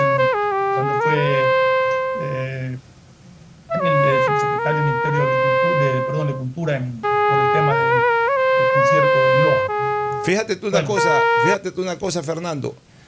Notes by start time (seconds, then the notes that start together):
Already playing: C#5
0.18 C5
0.34 G#4
0.52 G4
0.83 G#4
1.00 A#4
1.16 C5
3.70 E5
3.80 C#5
4.12 C5
4.28 G#4
4.59 A#4
5.10 C5
7.04 G#4
7.71 A#4
8.28 C#5
8.37 C5
8.70 C#5
9.03 C5
9.69 G#4
10.97 A#4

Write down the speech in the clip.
en, cuando fue eh, en el de subsecretario del Ministerio de Agricultura, de, perdón, de Cultura en, por el tema de, del concierto en Loja. Fíjate tú una cosa, fíjate tú una cosa, Fernando.